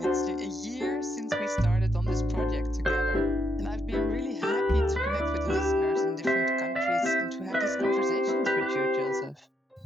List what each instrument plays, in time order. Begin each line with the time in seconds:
0.03 upright bass D2, ukulele D4 F#4 A4 C5
0.80 ukulele D4 F#4 A4
1.32 pedal steel guitar B4 D5
1.58 upright bass A1
2.06 ukulele D4 F#4 C5
2.36 ukulele D4 F#4 A4 C5
2.85 ukulele D4 F#4 C5, pedal steel guitar A4 C5
3.14 upright bass G1, ukulele D4 E4 G4 B4
3.92 ukulele D4 E4 G4 B4
4.43 pedal steel guitar G4 B4
4.69 upright bass D2
4.96 pedal steel guitar B4 D5
5.19 ukulele D4 E4 B4
5.48 ukulele D4 E4 G4 B4, pedal steel guitar E4 G4
5.95 ukulele D4 E4 B4
6.24 ukulele C4 G4, pedal steel guitar C5 E5
6.75 pedal steel guitar D5 F5
7.02 ukulele C4 E4 G4, pedal steel guitar C5 E5
7.50 ukulele C4 E4 B4
7.54 pedal steel guitar B4 D5
7.79 ukulele C4 E4 G4
7.83 pedal steel guitar G4 C5
8.27 ukulele C4 E4 B4
8.46 pedal steel guitar G4 B4
8.56 ukulele C4 E4 G4
8.61 pedal steel guitar G4 C5
9.03 pedal steel guitar B4